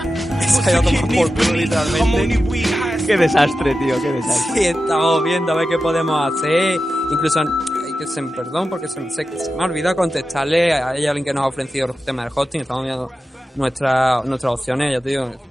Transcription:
0.04 0.24 E3 medium
0.04 0.24 E4 medium
0.04 0.31 E5 medium
0.30 1.11 G#1 medium
0.30 0.70 C4 medium
0.30 0.82 G#5 medium
0.83 1.03 D#4 medium
1.09 1.49 D#4 medium
1.35 1.75 G#2 medium
1.62 1.81 C4 medium
1.88 1.98 G#2 medium
1.88 2.07 F4 medium
2.14 2.24 G#2 medium
2.14 2.53 D#4 soft
2.26 2.36 G#2 medium
2.40 2.60 D#2 medium
2.66 2.86 F4 medium
2.92 3.12 D#4 medium
3.18 3.58 C4 medium
3.18 3.44 G5 medium
3.43 3.70 C6 medium
3.69 3.90 E4 medium
3.69 4.23 B5 medium
3.97 4.36 E4 medium
4.22 4.50 A5 medium
4.48 4.69 C4 medium
4.48 4.72 G5 medium
4.73 4.94 G4 medium
4.73 5.02 E6 medium
5.00 5.41 E4 soft
5.00 5.27 D6 medium
5.26 5.52 B5 medium
5.52 5.74 F#4 medium
5.52 5.95 C6 medium
5.81 6.01 E4 medium
5.93 6.10 D6 medium
6.08 6.49 C4 medium
6.08 8.66 E6 medium
6.62 6.83 E4 medium
6.90 7.33 E4 medium
7.46 7.68 C4 medium
7.75 7.98 F#4 medium
8.05 8.51 E4 soft
8.65 8.89 F#4 medium
8.96 9.20 E4 soft
9.28 12.39 E4 soft
9.28 12.43 G#4 soft
9.36 12.47 B4 soft
9.40 12.51 E5 soft

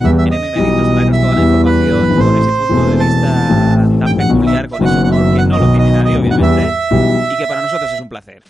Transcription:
0.04 0.27 E2 medium
0.04 0.27 E3 medium
0.04 0.27 G3 soft
0.04 0.27 B3 soft
0.04 0.27 G4 medium
0.04 0.11 E5 medium
0.18 0.24 E5 medium
0.31 1.07 D#5 medium
0.55 1.34 B1 medium
0.55 1.34 B2 medium
0.55 1.33 E3 medium
0.55 1.34 G3 soft
0.55 1.34 B3 soft
0.60 1.35 G4 medium
1.13 1.62 E5 medium
1.36 2.13 E2 medium
1.36 1.90 E2 medium
1.36 2.13 E3 medium
1.36 2.13 G3 soft
1.36 2.14 B3 soft
1.36 2.14 G4 medium
1.66 2.20 B4 medium
1.91 2.16 G1 soft
1.98 2.05 F#1 soft
2.04 2.11 G1 soft
2.11 2.18 G#1 medium
2.17 2.40 A1 medium
2.17 2.40 A2 medium
2.17 2.40 E3 medium
2.17 2.40 A3 soft
2.17 2.40 C4 soft
2.17 2.40 A4 medium
2.17 3.01 C5 medium
2.69 3.46 E1 medium
2.69 3.46 E2 medium
2.69 3.45 E3 medium
2.69 3.46 A3 soft
2.69 3.46 C4 medium
2.73 3.47 A4 medium
3.00 3.74 A5 medium
3.48 4.03 A1 medium
3.48 4.14 A1 medium
3.48 4.25 A2 medium
3.48 4.24 E3 soft
3.48 4.25 A3 soft
3.48 4.25 C4 soft
3.48 4.26 A4 medium
4.03 4.28 A1 soft
4.03 4.11 G5 medium
4.10 4.16 G#1 soft
4.16 4.22 A1 medium
4.16 4.31 F#5 medium
4.22 4.29 A#1 medium
4.29 4.51 B1 medium
4.29 4.51 B2 medium
4.29 4.51 D#3 medium
4.29 4.51 F#3 medium
4.29 4.51 B3 soft
4.29 4.51 F#4 medium
4.47 4.58 E5 medium
4.73 4.78 E5 medium
4.79 5.55 F#1 medium
4.79 5.56 F#1 medium
4.79 5.55 F#2 medium
4.79 5.55 D#3 medium
4.79 5.55 F#3 medium
4.79 5.56 B3 medium
4.79 5.56 F#4 medium
4.86 5.02 F#5 medium
5.04 5.09 F#5 medium
5.12 5.36 E5 medium
5.38 5.43 F#5 medium
5.53 5.76 D#5 medium
5.57 6.10 B1 medium
5.57 6.34 B1 medium
5.57 6.34 B2 medium
5.57 6.33 D#3 medium
5.57 6.34 F#3 soft
5.57 6.35 B3 medium
5.61 6.35 F#4 medium
5.79 6.00 D#5 medium
6.05 6.16 D#5 medium
6.11 6.37 D2 soft
6.19 6.26 C#2 soft
6.26 6.32 D2 medium
6.31 6.39 D#2 medium
6.31 6.35 F#5 medium
6.38 6.60 E2 medium
6.38 6.61 E2 medium
6.38 6.61 E3 medium
6.38 6.61 G3 medium
6.38 6.61 B3 soft
6.38 6.61 G4 medium
6.43 7.98 E5 medium
6.91 7.14 B1 medium
6.91 7.13 B2 medium
6.91 7.13 E3 medium
6.91 7.13 G3 soft
6.91 7.14 B3 medium
6.91 7.14 G4 medium

